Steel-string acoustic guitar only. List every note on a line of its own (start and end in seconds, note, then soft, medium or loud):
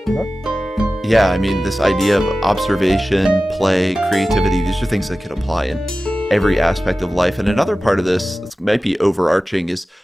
0.06 0.69 F2 medium
0.06 1.82 A4 medium
0.44 2.54 D#4 medium
1.13 1.76 F3 medium
1.49 3.59 F4 medium
1.82 2.01 G4 medium
2.01 2.16 A4 medium
2.17 2.81 F2 medium
2.17 3.94 A4 medium
2.55 4.26 D#4 medium
3.23 3.87 F3 medium
3.60 4.25 F4 medium
3.95 4.12 G4 medium
4.12 4.29 A4 medium
4.29 4.92 F2 medium
4.29 6.04 A4 medium
4.66 6.76 D#4 medium
5.36 5.99 F3 medium
5.70 5.88 D4 medium
5.88 8.50 F4 soft
6.05 6.40 A4 medium
6.41 7.04 F2 medium
6.41 8.48 A4 medium
6.77 8.48 D#4 medium
7.48 7.81 G2 medium
7.81 8.16 A2 medium
8.17 8.50 A#2 medium